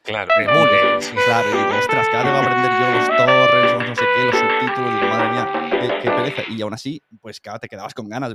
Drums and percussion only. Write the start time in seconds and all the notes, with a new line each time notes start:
0.47 high conga, long guiro
0.82 high conga, short guiro
1.01 short guiro
1.17 high conga, long guiro
1.52 high conga, short guiro
1.70 short guiro
1.87 high conga, long guiro
2.22 high conga, short guiro
2.41 short guiro
2.57 high conga, long guiro
2.92 high conga, short guiro
3.11 short guiro
3.28 high conga, high timbale, long guiro
3.62 high conga, high timbale, short guiro
3.80 high timbale, short guiro
3.97 high conga, high timbale, long guiro
4.32 high conga, high timbale, short guiro
4.50 high timbale, short guiro
4.66 high conga, high timbale, long guiro
5.02 high conga, high timbale, short guiro
5.19 high conga, high timbale, short guiro
5.37 high timbale, long guiro
5.54 high conga, high timbale
5.71 low conga, low timbale, short guiro
5.89 low conga, low timbale, short guiro
6.07 low conga, low timbale, long guiro